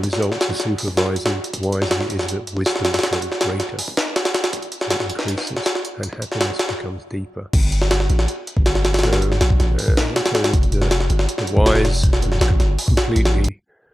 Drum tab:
CC |--------------------------------|--------------------------------|--------------------------------|--------------------------------|
HH |x---x---x---x---o---x---x-x---x-|x-x-x---x---x---x---x---x---x-xx|x-x-x---x---x---o---x---x-x-x-x-|x-x-x---x---x---x---x---x---x---|
SD |--o---o-o---o-------o-----o-----|------o-o-o---o---------o-o-o-oo|o-o---o-o---o-------o---o-o-o-o-|------o-o-o---o---o---o-o-o-----|
BD |o---------o-------o-------------|o---------------------o---------|----------o-------o-------------|o-------------------------------|

CC |--------------------------------|x-------------------------------|--------------------------------|--------------------------------|
HH |x---x---x---x-------------------|x-x-x---x---x---x---x---x---x-xx|x-x-x---x---x---o---x---x-x-x-x-|x-x-x---x---x---x---x---x---x---|
SD |------o-o---o-o-----------------|------o-o-o---o---------o-o-o-oo|o-o---o-o---o-------o---o-o-o-o-|------o-o-o---o---o-----o-o-o---|
BD |--o-------o---------------------|o---------------------o---------|----------o-------o-------------|o---------------------o---------|

CC |--------------------------------|
HH |x---x---x---x---o---x---x-x---x-|
SD |--o---o-o---o-------o-----o-----|
BD |o---------o-------o-------------|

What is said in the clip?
results of supervising wisely is that wisdom becomes greater. So it increases, and happiness becomes deeper. So, uh, so the, the, the wise and the completely